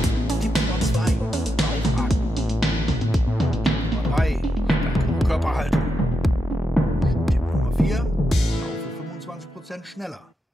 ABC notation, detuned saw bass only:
X:1
M:4/4
L:1/16
Q:1/4=116
K:A
V:1 name="Detuned saw bass" clef=bass
A,,, A,,, A,,, A,,, A,,, A,,, A,,, A,, A,,, A,, E,, A,,, A,,, A,,, A,,, A,,, | A,,, A,,, A,,, A,,, A,,, A,,, A,,, A,, A,,, A,, E,, A,,, A,,, A,,, A,,, A,,, | E,,, E,,, E,,, E,,, E,,, E,,, E,,, E,, E,,, E,, B,,, E,,, E,,, E,,, E,,, E,,, | E,,, E,,, E,,, E,,, E,,, E,,, E,,, E,, E,,, E,, B,,, E,,, E,,, B,,, E,,, E,,, |
A,,,2 z12 z2 |]